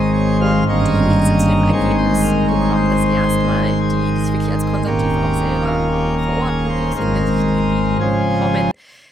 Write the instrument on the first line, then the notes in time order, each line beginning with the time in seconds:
pipe organ
Already playing: G#1 G#2 D#3 G#3 C4 D#5
0.13 C#5
0.41 F5
0.69 G1 G2 D#3 A#3 C#4 D#5
1.72 G#1 G#2 D#3 G#3 C4 C#5
1.98 C5
2.23 A#4
2.48 C#5
2.76 C5
3.80 G#4
4.86 D#1 D#2 D#3 A#3 C#4 G4
5.66 F4
5.92 G4
6.18 A#4
6.44 G#4
6.70 C5
6.96 G#1 G#2 D#3 G#3 C4 A#4
8.00 C#3 F3 G#3 C4 G#4